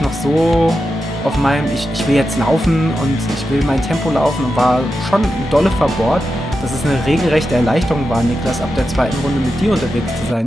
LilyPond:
<<
  \new Staff \with { instrumentName = "Soft synth lead" } { \time 4/4 \key a \mixolydian \tempo 4 = 93 fis''4 fis''4 a''8 d''8 e''4 | fis''4 r8 fis''8 e''8 b''8 a''4 | g''8 b''8 a''4 g''8 g''8 fis''4 | g''2. r8 e''8 | }
  \new Staff \with { instrumentName = "Clean electric guitar" } { \time 4/4 \key a \mixolydian e8 a8 fis'4 fis'8 a8 e8 cis'8 | e8 a8 fis'8 cis'8 fis'8 a8 e8 cis'8 | b8 b8 g'8 d'8 g'8 b8 b8 d'8 | b8 b8 g'8 d'8 g'8 b8 b8 d'8 | }
  \new Staff \with { instrumentName = "Overdriven electric guitar" } { \clef bass \time 4/4 \key a \mixolydian <a, e a cis' e'>1~ | <a, e a cis' e'>1 | <e, b, e g b e'>1~ | <e, b, e g b e'>1 | }
  \new Staff \with { instrumentName = "Distorted electric guitar" } { \clef bass \time 4/4 \key a \mixolydian <a, e a>8 <e a>8 <a, e a>8 <e a>4. <a, e a>8 <e a>8 | <a, e a>8 <e a>8 <a, e a>8 <e a>4. <a, e a>8 <e a>8 | <e, b, e>8 <b, e>8 <e, b, e>8 <b, e>4. <e, b, e>8 <b, e>8 | <e, b, e>8 <b, e>8 <e, b, e>8 <b, e>4. <e, b, e>8 <b, e>8 | }
  \new Staff \with { instrumentName = "Fingered electric bass" } { \clef bass \time 4/4 \key a \mixolydian a,,2 a,,2 | a,,2 a,,2 | e,,2 e,,2 | e,,2 e,,2 | }
  \new DrumStaff \with { instrumentName = "Drums" } \drummode { \time 4/4 <hh bd>8 hh16 bd16 <hh sn>8 hh8 <hh bd>8 hh8 <hh sn>8 hh8 | <hh bd>8 hh8 <hh sn>8 <hh bd>16 bd16 hh8 hh8 <hh sn>8 hh8 | <hh bd>8 hh16 bd16 <hh sn>8 hh8 <hh bd>16 sn16 hh8 <hh sn>8 hh8 | <hh bd>8 hh8 <hh sn>8 <hh bd>16 bd16 hh8 hh8 <hh sn>8 hh8 | }
>>